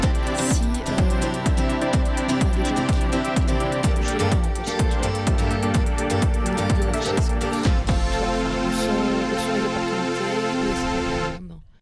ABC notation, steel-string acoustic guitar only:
X:1
M:4/4
L:1/16
Q:1/4=126
K:F
V:1 name="Steel-string acoustic guitar"
[C,CDEG] z2 [C,CDEG] z3 [C,CDEG]3 [C,CDEG]3 [C,CDEG]3 | [C,CDEG] z2 [C,CDEG] z3 [C,CDEG]3 [C,CDEG]3 [C,CDEG]3 | [G,,B,DGA] z2 [G,,B,DGA] z3 [G,,B,DGA]3 [G,,B,DGA]3 [G,,B,DGA]3 | [G,,B,DGA] z2 [G,,B,DGA] z3 [G,,B,DGA]3 z [G,,B,DGc] z2 [B,DGA] z |
[A,CFA] z [A,CFA]12- [A,CFA]2- | [A,CFA]16 |]